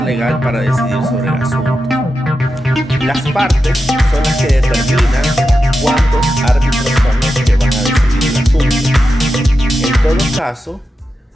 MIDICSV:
0, 0, Header, 1, 5, 480
1, 0, Start_track
1, 0, Key_signature, -3, "minor"
1, 0, Tempo, 495868
1, 1469, Time_signature, 4, 2, 24, 8
1, 10057, End_track
2, 0, Start_track
2, 0, Title_t, "Synth bell"
2, 0, Program_c, 0, 98
2, 3764, Note_on_c, 0, 79, 93
2, 3867, Note_off_c, 0, 79, 0
2, 5203, Note_on_c, 0, 77, 95
2, 5271, Note_off_c, 0, 77, 0
2, 5310, Note_on_c, 0, 77, 78
2, 5396, Note_off_c, 0, 77, 0
2, 5683, Note_on_c, 0, 82, 93
2, 6163, Note_off_c, 0, 82, 0
2, 10057, End_track
3, 0, Start_track
3, 0, Title_t, "Analog synth pad"
3, 0, Program_c, 1, 89
3, 0, Note_on_c, 1, 48, 79
3, 0, Note_on_c, 1, 58, 74
3, 0, Note_on_c, 1, 75, 85
3, 3349, Note_off_c, 1, 58, 0
3, 3350, Note_off_c, 1, 48, 0
3, 3350, Note_off_c, 1, 75, 0
3, 3391, Note_on_c, 1, 48, 85
3, 3391, Note_on_c, 1, 58, 76
3, 3391, Note_on_c, 1, 75, 92
3, 7218, Note_off_c, 1, 75, 0
3, 7229, Note_on_c, 1, 62, 93
3, 10057, Note_off_c, 1, 48, 0
3, 10057, Note_off_c, 1, 58, 0
3, 10057, Note_off_c, 1, 62, 0
3, 10057, End_track
4, 0, Start_track
4, 0, Title_t, "Acid bass"
4, 0, Program_c, 2, 38
4, 30, Note_on_c, 2, 50, 77
4, 104, Note_off_c, 2, 50, 0
4, 270, Note_on_c, 2, 51, 77
4, 344, Note_off_c, 2, 51, 0
4, 405, Note_on_c, 2, 48, 75
4, 462, Note_off_c, 2, 48, 0
4, 644, Note_on_c, 2, 48, 78
4, 731, Note_off_c, 2, 48, 0
4, 749, Note_on_c, 2, 58, 74
4, 823, Note_off_c, 2, 58, 0
4, 883, Note_on_c, 2, 48, 75
4, 989, Note_on_c, 2, 60, 84
4, 1003, Note_off_c, 2, 48, 0
4, 1100, Note_off_c, 2, 60, 0
4, 1228, Note_on_c, 2, 51, 76
4, 1303, Note_off_c, 2, 51, 0
4, 1364, Note_on_c, 2, 48, 78
4, 1422, Note_off_c, 2, 48, 0
4, 1469, Note_on_c, 2, 48, 83
4, 1543, Note_off_c, 2, 48, 0
4, 1603, Note_on_c, 2, 48, 76
4, 1690, Note_off_c, 2, 48, 0
4, 1844, Note_on_c, 2, 60, 99
4, 1948, Note_on_c, 2, 50, 77
4, 1963, Note_off_c, 2, 60, 0
4, 2023, Note_off_c, 2, 50, 0
4, 2188, Note_on_c, 2, 51, 75
4, 2263, Note_off_c, 2, 51, 0
4, 2323, Note_on_c, 2, 48, 75
4, 2381, Note_off_c, 2, 48, 0
4, 2563, Note_on_c, 2, 48, 74
4, 2650, Note_off_c, 2, 48, 0
4, 2669, Note_on_c, 2, 63, 99
4, 2714, Note_off_c, 2, 63, 0
4, 2804, Note_on_c, 2, 48, 102
4, 2862, Note_off_c, 2, 48, 0
4, 2909, Note_on_c, 2, 60, 82
4, 2983, Note_off_c, 2, 60, 0
4, 3046, Note_on_c, 2, 60, 102
4, 3079, Note_off_c, 2, 60, 0
4, 3150, Note_on_c, 2, 50, 77
4, 3194, Note_off_c, 2, 50, 0
4, 3284, Note_on_c, 2, 60, 80
4, 3342, Note_off_c, 2, 60, 0
4, 3389, Note_on_c, 2, 48, 86
4, 3464, Note_off_c, 2, 48, 0
4, 3524, Note_on_c, 2, 48, 77
4, 3611, Note_off_c, 2, 48, 0
4, 3764, Note_on_c, 2, 60, 101
4, 3870, Note_on_c, 2, 50, 81
4, 3884, Note_off_c, 2, 60, 0
4, 3944, Note_off_c, 2, 50, 0
4, 4110, Note_on_c, 2, 51, 79
4, 4184, Note_off_c, 2, 51, 0
4, 4244, Note_on_c, 2, 48, 79
4, 4302, Note_off_c, 2, 48, 0
4, 4485, Note_on_c, 2, 48, 79
4, 4571, Note_off_c, 2, 48, 0
4, 4589, Note_on_c, 2, 58, 78
4, 4663, Note_off_c, 2, 58, 0
4, 4725, Note_on_c, 2, 48, 77
4, 4828, Note_on_c, 2, 60, 86
4, 4843, Note_off_c, 2, 48, 0
4, 4940, Note_off_c, 2, 60, 0
4, 5068, Note_on_c, 2, 51, 80
4, 5143, Note_off_c, 2, 51, 0
4, 5203, Note_on_c, 2, 48, 80
4, 5261, Note_off_c, 2, 48, 0
4, 5309, Note_on_c, 2, 48, 83
4, 5383, Note_off_c, 2, 48, 0
4, 5444, Note_on_c, 2, 48, 77
4, 5531, Note_off_c, 2, 48, 0
4, 5684, Note_on_c, 2, 60, 103
4, 5788, Note_on_c, 2, 50, 82
4, 5803, Note_off_c, 2, 60, 0
4, 5863, Note_off_c, 2, 50, 0
4, 6028, Note_on_c, 2, 51, 78
4, 6103, Note_off_c, 2, 51, 0
4, 6163, Note_on_c, 2, 48, 78
4, 6222, Note_off_c, 2, 48, 0
4, 6403, Note_on_c, 2, 48, 79
4, 6490, Note_off_c, 2, 48, 0
4, 6508, Note_on_c, 2, 58, 77
4, 6582, Note_off_c, 2, 58, 0
4, 6644, Note_on_c, 2, 48, 80
4, 6748, Note_on_c, 2, 60, 85
4, 6762, Note_off_c, 2, 48, 0
4, 6860, Note_off_c, 2, 60, 0
4, 6988, Note_on_c, 2, 51, 82
4, 7063, Note_off_c, 2, 51, 0
4, 7123, Note_on_c, 2, 48, 82
4, 7181, Note_off_c, 2, 48, 0
4, 7228, Note_on_c, 2, 48, 85
4, 7303, Note_off_c, 2, 48, 0
4, 7364, Note_on_c, 2, 48, 78
4, 7451, Note_off_c, 2, 48, 0
4, 7603, Note_on_c, 2, 60, 105
4, 7708, Note_on_c, 2, 50, 80
4, 7723, Note_off_c, 2, 60, 0
4, 7783, Note_off_c, 2, 50, 0
4, 7948, Note_on_c, 2, 51, 79
4, 8023, Note_off_c, 2, 51, 0
4, 8082, Note_on_c, 2, 48, 81
4, 8141, Note_off_c, 2, 48, 0
4, 8323, Note_on_c, 2, 48, 80
4, 8410, Note_off_c, 2, 48, 0
4, 8427, Note_on_c, 2, 58, 77
4, 8502, Note_off_c, 2, 58, 0
4, 8563, Note_on_c, 2, 48, 80
4, 8668, Note_on_c, 2, 60, 82
4, 8683, Note_off_c, 2, 48, 0
4, 8780, Note_off_c, 2, 60, 0
4, 8908, Note_on_c, 2, 51, 81
4, 8983, Note_off_c, 2, 51, 0
4, 9043, Note_on_c, 2, 48, 82
4, 9102, Note_off_c, 2, 48, 0
4, 9148, Note_on_c, 2, 48, 84
4, 9223, Note_off_c, 2, 48, 0
4, 9282, Note_on_c, 2, 48, 78
4, 9370, Note_off_c, 2, 48, 0
4, 9522, Note_on_c, 2, 60, 102
4, 9628, Note_on_c, 2, 50, 82
4, 9643, Note_off_c, 2, 60, 0
4, 9703, Note_off_c, 2, 50, 0
4, 9868, Note_on_c, 2, 51, 76
4, 9943, Note_off_c, 2, 51, 0
4, 10002, Note_on_c, 2, 48, 80
4, 10057, Note_off_c, 2, 48, 0
4, 10057, End_track
5, 0, Start_track
5, 0, Title_t, "Drums"
5, 3389, Note_on_c, 9, 36, 119
5, 3389, Note_on_c, 9, 42, 69
5, 3389, Note_on_c, 9, 54, 90
5, 3392, Note_on_c, 9, 82, 59
5, 3486, Note_off_c, 9, 36, 0
5, 3486, Note_off_c, 9, 42, 0
5, 3486, Note_off_c, 9, 54, 0
5, 3489, Note_off_c, 9, 82, 0
5, 3524, Note_on_c, 9, 42, 44
5, 3526, Note_on_c, 9, 82, 40
5, 3621, Note_off_c, 9, 42, 0
5, 3623, Note_off_c, 9, 82, 0
5, 3629, Note_on_c, 9, 46, 105
5, 3630, Note_on_c, 9, 54, 71
5, 3726, Note_off_c, 9, 46, 0
5, 3727, Note_off_c, 9, 54, 0
5, 3758, Note_on_c, 9, 82, 87
5, 3764, Note_on_c, 9, 37, 65
5, 3764, Note_on_c, 9, 42, 45
5, 3855, Note_off_c, 9, 82, 0
5, 3861, Note_off_c, 9, 37, 0
5, 3861, Note_off_c, 9, 42, 0
5, 3863, Note_on_c, 9, 39, 127
5, 3869, Note_on_c, 9, 36, 108
5, 3869, Note_on_c, 9, 38, 118
5, 3869, Note_on_c, 9, 42, 73
5, 3869, Note_on_c, 9, 54, 91
5, 3870, Note_on_c, 9, 82, 67
5, 3960, Note_off_c, 9, 39, 0
5, 3966, Note_off_c, 9, 36, 0
5, 3966, Note_off_c, 9, 38, 0
5, 3966, Note_off_c, 9, 42, 0
5, 3966, Note_off_c, 9, 54, 0
5, 3967, Note_off_c, 9, 82, 0
5, 4005, Note_on_c, 9, 82, 41
5, 4102, Note_off_c, 9, 82, 0
5, 4109, Note_on_c, 9, 46, 110
5, 4109, Note_on_c, 9, 54, 74
5, 4206, Note_off_c, 9, 46, 0
5, 4206, Note_off_c, 9, 54, 0
5, 4245, Note_on_c, 9, 42, 55
5, 4246, Note_on_c, 9, 82, 80
5, 4342, Note_off_c, 9, 42, 0
5, 4343, Note_off_c, 9, 82, 0
5, 4349, Note_on_c, 9, 36, 125
5, 4349, Note_on_c, 9, 54, 92
5, 4350, Note_on_c, 9, 42, 70
5, 4352, Note_on_c, 9, 82, 61
5, 4446, Note_off_c, 9, 36, 0
5, 4446, Note_off_c, 9, 54, 0
5, 4447, Note_off_c, 9, 42, 0
5, 4448, Note_off_c, 9, 82, 0
5, 4479, Note_on_c, 9, 82, 44
5, 4484, Note_on_c, 9, 37, 76
5, 4576, Note_off_c, 9, 82, 0
5, 4581, Note_off_c, 9, 37, 0
5, 4589, Note_on_c, 9, 46, 107
5, 4590, Note_on_c, 9, 54, 69
5, 4686, Note_off_c, 9, 46, 0
5, 4687, Note_off_c, 9, 54, 0
5, 4721, Note_on_c, 9, 82, 77
5, 4725, Note_on_c, 9, 38, 44
5, 4725, Note_on_c, 9, 42, 57
5, 4817, Note_off_c, 9, 82, 0
5, 4821, Note_off_c, 9, 42, 0
5, 4822, Note_off_c, 9, 38, 0
5, 4824, Note_on_c, 9, 39, 125
5, 4829, Note_on_c, 9, 36, 113
5, 4829, Note_on_c, 9, 42, 70
5, 4830, Note_on_c, 9, 38, 117
5, 4830, Note_on_c, 9, 46, 80
5, 4836, Note_on_c, 9, 82, 70
5, 4921, Note_off_c, 9, 39, 0
5, 4926, Note_off_c, 9, 36, 0
5, 4926, Note_off_c, 9, 38, 0
5, 4926, Note_off_c, 9, 42, 0
5, 4926, Note_off_c, 9, 46, 0
5, 4933, Note_off_c, 9, 82, 0
5, 4970, Note_on_c, 9, 82, 39
5, 5067, Note_off_c, 9, 82, 0
5, 5069, Note_on_c, 9, 46, 108
5, 5070, Note_on_c, 9, 38, 49
5, 5070, Note_on_c, 9, 54, 72
5, 5166, Note_off_c, 9, 46, 0
5, 5167, Note_off_c, 9, 38, 0
5, 5167, Note_off_c, 9, 54, 0
5, 5201, Note_on_c, 9, 82, 80
5, 5204, Note_on_c, 9, 37, 79
5, 5204, Note_on_c, 9, 42, 56
5, 5298, Note_off_c, 9, 82, 0
5, 5301, Note_off_c, 9, 37, 0
5, 5301, Note_off_c, 9, 42, 0
5, 5309, Note_on_c, 9, 36, 123
5, 5309, Note_on_c, 9, 42, 67
5, 5309, Note_on_c, 9, 54, 88
5, 5310, Note_on_c, 9, 82, 65
5, 5406, Note_off_c, 9, 36, 0
5, 5406, Note_off_c, 9, 42, 0
5, 5406, Note_off_c, 9, 54, 0
5, 5407, Note_off_c, 9, 82, 0
5, 5449, Note_on_c, 9, 82, 39
5, 5546, Note_off_c, 9, 82, 0
5, 5548, Note_on_c, 9, 46, 109
5, 5549, Note_on_c, 9, 54, 68
5, 5645, Note_off_c, 9, 46, 0
5, 5646, Note_off_c, 9, 54, 0
5, 5683, Note_on_c, 9, 37, 64
5, 5683, Note_on_c, 9, 42, 54
5, 5683, Note_on_c, 9, 82, 82
5, 5684, Note_on_c, 9, 38, 52
5, 5779, Note_off_c, 9, 37, 0
5, 5779, Note_off_c, 9, 42, 0
5, 5780, Note_off_c, 9, 82, 0
5, 5781, Note_off_c, 9, 38, 0
5, 5783, Note_on_c, 9, 39, 127
5, 5788, Note_on_c, 9, 42, 69
5, 5788, Note_on_c, 9, 82, 68
5, 5789, Note_on_c, 9, 36, 110
5, 5789, Note_on_c, 9, 38, 117
5, 5789, Note_on_c, 9, 54, 92
5, 5879, Note_off_c, 9, 39, 0
5, 5885, Note_off_c, 9, 42, 0
5, 5885, Note_off_c, 9, 82, 0
5, 5886, Note_off_c, 9, 36, 0
5, 5886, Note_off_c, 9, 38, 0
5, 5886, Note_off_c, 9, 54, 0
5, 5919, Note_on_c, 9, 82, 39
5, 6015, Note_off_c, 9, 82, 0
5, 6028, Note_on_c, 9, 46, 114
5, 6030, Note_on_c, 9, 54, 73
5, 6124, Note_off_c, 9, 46, 0
5, 6127, Note_off_c, 9, 54, 0
5, 6163, Note_on_c, 9, 42, 56
5, 6166, Note_on_c, 9, 82, 80
5, 6260, Note_off_c, 9, 42, 0
5, 6263, Note_off_c, 9, 82, 0
5, 6269, Note_on_c, 9, 36, 127
5, 6269, Note_on_c, 9, 42, 70
5, 6269, Note_on_c, 9, 82, 73
5, 6270, Note_on_c, 9, 54, 92
5, 6365, Note_off_c, 9, 42, 0
5, 6366, Note_off_c, 9, 36, 0
5, 6366, Note_off_c, 9, 82, 0
5, 6367, Note_off_c, 9, 54, 0
5, 6400, Note_on_c, 9, 82, 38
5, 6497, Note_off_c, 9, 82, 0
5, 6509, Note_on_c, 9, 46, 109
5, 6510, Note_on_c, 9, 54, 70
5, 6605, Note_off_c, 9, 46, 0
5, 6607, Note_off_c, 9, 54, 0
5, 6639, Note_on_c, 9, 82, 82
5, 6644, Note_on_c, 9, 37, 78
5, 6644, Note_on_c, 9, 46, 67
5, 6736, Note_off_c, 9, 82, 0
5, 6741, Note_off_c, 9, 37, 0
5, 6741, Note_off_c, 9, 46, 0
5, 6743, Note_on_c, 9, 39, 127
5, 6744, Note_on_c, 9, 82, 70
5, 6749, Note_on_c, 9, 36, 113
5, 6749, Note_on_c, 9, 38, 115
5, 6749, Note_on_c, 9, 42, 68
5, 6749, Note_on_c, 9, 54, 89
5, 6840, Note_off_c, 9, 39, 0
5, 6841, Note_off_c, 9, 82, 0
5, 6845, Note_off_c, 9, 42, 0
5, 6846, Note_off_c, 9, 36, 0
5, 6846, Note_off_c, 9, 38, 0
5, 6846, Note_off_c, 9, 54, 0
5, 6885, Note_on_c, 9, 82, 38
5, 6982, Note_off_c, 9, 82, 0
5, 6989, Note_on_c, 9, 46, 112
5, 6990, Note_on_c, 9, 54, 71
5, 7085, Note_off_c, 9, 46, 0
5, 7087, Note_off_c, 9, 54, 0
5, 7117, Note_on_c, 9, 82, 84
5, 7124, Note_on_c, 9, 37, 79
5, 7124, Note_on_c, 9, 38, 57
5, 7124, Note_on_c, 9, 42, 55
5, 7213, Note_off_c, 9, 82, 0
5, 7221, Note_off_c, 9, 37, 0
5, 7221, Note_off_c, 9, 38, 0
5, 7221, Note_off_c, 9, 42, 0
5, 7221, Note_on_c, 9, 82, 66
5, 7228, Note_on_c, 9, 42, 66
5, 7229, Note_on_c, 9, 36, 124
5, 7229, Note_on_c, 9, 54, 88
5, 7318, Note_off_c, 9, 82, 0
5, 7325, Note_off_c, 9, 42, 0
5, 7326, Note_off_c, 9, 36, 0
5, 7326, Note_off_c, 9, 54, 0
5, 7361, Note_on_c, 9, 82, 40
5, 7363, Note_on_c, 9, 42, 45
5, 7458, Note_off_c, 9, 82, 0
5, 7460, Note_off_c, 9, 42, 0
5, 7468, Note_on_c, 9, 46, 110
5, 7469, Note_on_c, 9, 54, 71
5, 7565, Note_off_c, 9, 46, 0
5, 7566, Note_off_c, 9, 54, 0
5, 7601, Note_on_c, 9, 82, 90
5, 7603, Note_on_c, 9, 37, 66
5, 7603, Note_on_c, 9, 42, 54
5, 7604, Note_off_c, 9, 42, 0
5, 7604, Note_on_c, 9, 42, 44
5, 7698, Note_off_c, 9, 82, 0
5, 7700, Note_off_c, 9, 37, 0
5, 7701, Note_off_c, 9, 42, 0
5, 7703, Note_on_c, 9, 39, 127
5, 7709, Note_on_c, 9, 36, 113
5, 7709, Note_on_c, 9, 38, 119
5, 7709, Note_on_c, 9, 42, 64
5, 7709, Note_on_c, 9, 54, 94
5, 7712, Note_on_c, 9, 82, 69
5, 7800, Note_off_c, 9, 39, 0
5, 7805, Note_off_c, 9, 42, 0
5, 7806, Note_off_c, 9, 36, 0
5, 7806, Note_off_c, 9, 38, 0
5, 7806, Note_off_c, 9, 54, 0
5, 7809, Note_off_c, 9, 82, 0
5, 7840, Note_on_c, 9, 82, 44
5, 7936, Note_off_c, 9, 82, 0
5, 7949, Note_on_c, 9, 46, 111
5, 7949, Note_on_c, 9, 54, 73
5, 8045, Note_off_c, 9, 46, 0
5, 8045, Note_off_c, 9, 54, 0
5, 8081, Note_on_c, 9, 82, 80
5, 8084, Note_on_c, 9, 42, 52
5, 8177, Note_off_c, 9, 82, 0
5, 8180, Note_off_c, 9, 42, 0
5, 8188, Note_on_c, 9, 42, 67
5, 8188, Note_on_c, 9, 82, 69
5, 8189, Note_on_c, 9, 36, 127
5, 8190, Note_on_c, 9, 54, 93
5, 8284, Note_off_c, 9, 82, 0
5, 8285, Note_off_c, 9, 42, 0
5, 8286, Note_off_c, 9, 36, 0
5, 8286, Note_off_c, 9, 54, 0
5, 8321, Note_on_c, 9, 82, 42
5, 8323, Note_on_c, 9, 37, 78
5, 8418, Note_off_c, 9, 82, 0
5, 8420, Note_off_c, 9, 37, 0
5, 8428, Note_on_c, 9, 46, 115
5, 8429, Note_on_c, 9, 54, 69
5, 8525, Note_off_c, 9, 46, 0
5, 8526, Note_off_c, 9, 54, 0
5, 8563, Note_on_c, 9, 82, 82
5, 8564, Note_on_c, 9, 38, 45
5, 8564, Note_on_c, 9, 42, 54
5, 8660, Note_off_c, 9, 42, 0
5, 8660, Note_off_c, 9, 82, 0
5, 8661, Note_off_c, 9, 38, 0
5, 8663, Note_on_c, 9, 39, 127
5, 8667, Note_on_c, 9, 82, 76
5, 8668, Note_on_c, 9, 42, 67
5, 8669, Note_on_c, 9, 36, 118
5, 8670, Note_on_c, 9, 38, 118
5, 8670, Note_on_c, 9, 46, 82
5, 8759, Note_off_c, 9, 39, 0
5, 8764, Note_off_c, 9, 82, 0
5, 8765, Note_off_c, 9, 42, 0
5, 8766, Note_off_c, 9, 36, 0
5, 8767, Note_off_c, 9, 38, 0
5, 8767, Note_off_c, 9, 46, 0
5, 8802, Note_on_c, 9, 82, 41
5, 8899, Note_off_c, 9, 82, 0
5, 8908, Note_on_c, 9, 46, 116
5, 8911, Note_on_c, 9, 38, 48
5, 8911, Note_on_c, 9, 54, 70
5, 9005, Note_off_c, 9, 46, 0
5, 9008, Note_off_c, 9, 38, 0
5, 9008, Note_off_c, 9, 54, 0
5, 9044, Note_on_c, 9, 37, 80
5, 9044, Note_on_c, 9, 42, 52
5, 9046, Note_on_c, 9, 82, 88
5, 9140, Note_off_c, 9, 37, 0
5, 9140, Note_off_c, 9, 42, 0
5, 9143, Note_off_c, 9, 82, 0
5, 9144, Note_on_c, 9, 82, 71
5, 9149, Note_on_c, 9, 36, 125
5, 9149, Note_on_c, 9, 42, 62
5, 9150, Note_on_c, 9, 54, 90
5, 9241, Note_off_c, 9, 82, 0
5, 9246, Note_off_c, 9, 36, 0
5, 9246, Note_off_c, 9, 42, 0
5, 9247, Note_off_c, 9, 54, 0
5, 9282, Note_on_c, 9, 82, 42
5, 9379, Note_off_c, 9, 82, 0
5, 9389, Note_on_c, 9, 46, 107
5, 9390, Note_on_c, 9, 54, 70
5, 9486, Note_off_c, 9, 46, 0
5, 9487, Note_off_c, 9, 54, 0
5, 9524, Note_on_c, 9, 37, 69
5, 9524, Note_on_c, 9, 42, 53
5, 9525, Note_on_c, 9, 38, 52
5, 9536, Note_on_c, 9, 82, 83
5, 9620, Note_off_c, 9, 37, 0
5, 9620, Note_off_c, 9, 42, 0
5, 9621, Note_off_c, 9, 38, 0
5, 9623, Note_off_c, 9, 82, 0
5, 9623, Note_on_c, 9, 39, 121
5, 9623, Note_on_c, 9, 82, 62
5, 9629, Note_on_c, 9, 36, 114
5, 9629, Note_on_c, 9, 42, 64
5, 9630, Note_on_c, 9, 38, 119
5, 9630, Note_on_c, 9, 54, 92
5, 9719, Note_off_c, 9, 82, 0
5, 9720, Note_off_c, 9, 39, 0
5, 9726, Note_off_c, 9, 36, 0
5, 9726, Note_off_c, 9, 38, 0
5, 9726, Note_off_c, 9, 42, 0
5, 9726, Note_off_c, 9, 54, 0
5, 9770, Note_on_c, 9, 82, 41
5, 9867, Note_off_c, 9, 82, 0
5, 9869, Note_on_c, 9, 46, 115
5, 9869, Note_on_c, 9, 54, 74
5, 9966, Note_off_c, 9, 46, 0
5, 9966, Note_off_c, 9, 54, 0
5, 10004, Note_on_c, 9, 42, 53
5, 10006, Note_on_c, 9, 82, 80
5, 10057, Note_off_c, 9, 42, 0
5, 10057, Note_off_c, 9, 82, 0
5, 10057, End_track
0, 0, End_of_file